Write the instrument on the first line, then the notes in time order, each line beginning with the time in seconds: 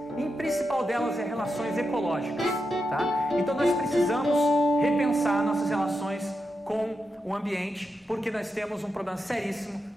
steel-string acoustic guitar
Already playing: D3 D4 A4
0.10 D2
0.44 D#2 G3
0.98 D#4
1.36 D2
1.45 D3
1.56 F#3
1.65 A3
2.38 F#4 A4
2.71 F#4 A4
2.99 F#4 A4
3.30 D4 F4
3.59 D4 F4
3.91 D4 F4
4.24 D4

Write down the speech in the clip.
E em principal delas é relações ecológicas, tá? Então nós precisamos repensar nossas relações com o ambiente, porque nós temos um problema seríssimo,